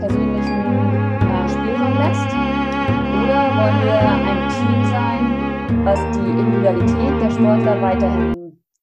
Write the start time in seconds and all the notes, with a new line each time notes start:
Already playing: C4 G#4
0.09 C#2 B3 C#4, frame drum
0.37 G#4
0.47 G#5
0.65 G#2 B3, frame drum
0.93 G#4
1.20 C#2 B3, frame drum
1.48 G#4, frame drum
1.76 G#2 B3
2.04 G#4, frame drum
2.32 C#2 B3
2.60 G#4
2.88 C#2 B3, frame drum
3.17 G#4
3.44 G#2 B3, frame drum
3.73 G#4
4.00 C#2 B3, frame drum
4.29 G#4, frame drum
4.57 G#2 B3
4.84 G#4, frame drum
5.13 C#2 B3
5.41 G#4
5.69 D#2 A#3, frame drum
5.96 G4 A#5
6.24 A#2 A#3, frame drum
6.53 G4
6.80 D#2 A#3, frame drum
7.08 G4, frame drum
7.36 A#2 A#3
7.64 G4, frame drum
7.91 D#2 A#3
8.20 G4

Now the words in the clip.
persönlichen äh, Spielraum lässt? Oder wollen wir ein Team sein, was die Individualität der Sportler weiterhin